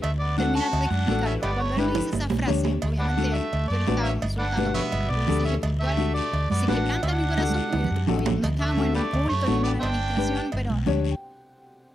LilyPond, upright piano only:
\new Staff \with { instrumentName = "Upright piano" } { \time 4/4 \key d \major \tempo 4 = 172 r4 <d' fis' a'>8 r4. <d' fis' a'>8 r8 | r4 <d' g' b'>8 r4. <d' g' cis''>8 r8 | r4 <d' fis' a'>8 r4. <d' fis' b'>8 r8 | r4 <d' g' b'>8 r4. <d' g' a'>8 r8 |
r4 <d' fis' a'>8 r4. <d' fis' b'>8 r8 | r4 <d' fis' a'>8 r4. <d' fis' a'>8 r8 | r4 <d' fis' a'>8 r4. <d' fis' a'>8 r8 | r4 <d' g' b'>8 r4. <d' g' cis''>8 r8 | }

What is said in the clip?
terminar de explicarlo. Cuando él me dice esa frase, obviamente yo le estaba consultando por un mensaje puntual, se quebranta mi corazón, porque no estábamos en un culto ni en una administración, pero,